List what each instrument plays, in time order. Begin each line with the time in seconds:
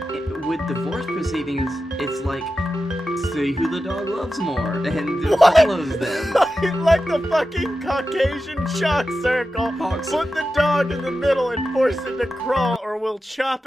Already playing: balafon C5
0.02 calabash click
0.09 balafon G4, calabash click
0.27 calabash thump
0.35 calabash click
0.43 balafon A5, calabash click
0.59 balafon F3, calabash thump
0.68 calabash click
0.75 balafon G4
0.92 balafon B4, calabash thump
1.01 calabash click
1.08 balafon F4, calabash click
1.24 balafon A4, calabash thump
1.34 calabash click
1.58 balafon C4, calabash thump
1.67 calabash click
1.75 calabash click
1.91 balafon C5, calabash thump
2.00 calabash click
2.07 balafon G4
2.25 calabash thump, calabash click
2.33 calabash click
2.41 balafon A5
2.58 balafon F3, calabash thump
2.66 calabash click
2.74 balafon G4
2.90 balafon B4, calabash thump
2.99 calabash click
3.07 balafon F4, calabash click
3.24 balafon A4, calabash thump
3.32 calabash click
3.57 balafon C4, calabash thump
3.65 calabash click
3.73 calabash click
3.90 balafon C5, calabash thump
3.98 calabash click
4.07 balafon G4
4.23 calabash thump, calabash click
4.32 calabash click
4.40 balafon A5
4.57 balafon F3, calabash thump
4.66 calabash click
4.74 balafon G4
4.90 balafon B4, calabash thump
4.99 calabash click
5.07 balafon F4, calabash click
5.24 balafon A4, calabash thump
5.32 calabash click
5.57 balafon C4, calabash thump
5.65 calabash click
5.73 calabash click
5.90 balafon C5, calabash thump
6.07 balafon G4
6.23 calabash thump, calabash click
6.32 calabash click
6.41 balafon A5
6.57 balafon F3, calabash thump
6.65 calabash click
6.74 balafon G4
6.91 balafon B4, calabash thump, calabash click
6.99 calabash click
7.07 balafon F4
7.24 balafon A4, calabash thump
7.32 calabash click
7.40 calabash click
7.57 balafon C4, calabash thump, calabash click
7.66 calabash click
7.74 calabash click
7.90 balafon C5, calabash thump
7.99 calabash click
8.07 balafon G4, calabash click
8.24 calabash thump, calabash click
8.32 calabash click
8.57 balafon F3, calabash thump
8.66 calabash click
8.74 balafon G4
8.91 balafon B4, calabash thump
9.08 balafon F4, calabash click
9.24 balafon A4, calabash thump
9.33 calabash click
9.57 balafon C4, calabash thump
9.66 calabash click
9.74 calabash click
9.91 balafon C5, calabash thump
9.99 calabash click
10.07 balafon G4
10.24 calabash thump, calabash click
10.33 calabash click
10.41 balafon A5
10.57 balafon F3, calabash thump
10.66 calabash click
10.74 balafon G4
10.91 balafon B4, calabash thump
10.99 calabash click
11.07 balafon F4, calabash click
11.23 balafon A4, calabash thump
11.32 calabash click
11.57 balafon C4, calabash thump
11.66 calabash click
11.74 calabash click
11.90 balafon C5, calabash thump
11.98 calabash click
12.06 balafon G4
12.23 calabash thump, calabash click
12.31 calabash click
12.40 balafon A5
12.56 balafon F3, calabash thump
12.65 calabash click